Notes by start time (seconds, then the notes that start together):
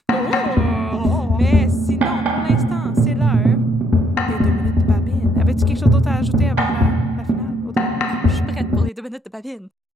0.09 taiko rim, taiko high
0.33 taiko rim, taiko high
0.46 taiko high
0.57 taiko low-mid, taiko high
0.93 taiko high
1.05 taiko low-mid, taiko high
1.30 taiko low-mid
1.41 taiko low-mid, taiko high
1.53 taiko low-mid, taiko high
1.89 taiko high
2.01 taiko rim, taiko high
2.26 taiko rim, taiko high
2.38 taiko high
2.49 taiko mid, taiko high
2.85 taiko high
2.97 taiko mid, taiko high
3.21 taiko mid
3.34 taiko mid, taiko high
3.45 taiko mid, taiko high
3.81 taiko high
3.93 taiko low-mid, taiko high
4.17 taiko rim, taiko high
4.29 taiko high
4.40 taiko low-mid, taiko high
4.65 taiko low-mid
4.77 taiko low-mid, taiko high
4.88 taiko low-mid, taiko high
5.13 taiko low-mid
5.24 taiko low-mid, taiko high
5.36 taiko low-mid, taiko high
5.62 taiko low-mid
5.73 taiko high
5.85 taiko low-mid, taiko mid, taiko high
6.10 taiko high
6.22 taiko high
6.34 taiko low-mid, taiko mid, taiko high
6.58 taiko rim
6.70 taiko high
6.81 taiko low-mid, taiko mid, taiko high
7.29 taiko high
7.76 taiko rim, taiko high
8.01 taiko rim, taiko high
8.13 taiko high
8.24 taiko low-mid, taiko high
8.61 taiko high
8.73 taiko low-mid, taiko high